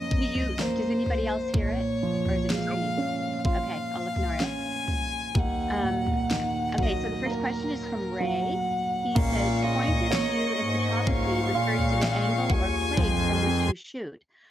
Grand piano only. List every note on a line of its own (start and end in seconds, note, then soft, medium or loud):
0.00 1.50 F#2 medium
0.00 1.57 C#3 soft
0.00 0.55 F3 soft
0.00 0.57 A#3 soft
0.00 1.50 C#4 medium
0.58 1.51 A#3 soft
1.55 5.31 A#2 medium
2.03 3.89 F3 soft
2.51 4.37 G#3 soft
2.97 4.39 C#4 soft
3.45 5.31 F4 soft
4.40 5.33 C#4 soft
5.35 9.12 D#2 medium
5.82 7.69 A#2 soft
6.30 8.17 D#3 soft
6.78 8.19 F#3 soft
7.25 9.12 A#3 soft
8.20 9.13 F#3 soft
9.15 11.05 A#3 medium
9.64 11.50 F4 soft
10.11 11.98 C#5 medium
11.07 12.93 A#3 medium
11.55 12.93 F4 medium
12.98 13.73 F3 medium
13.46 13.73 C4 medium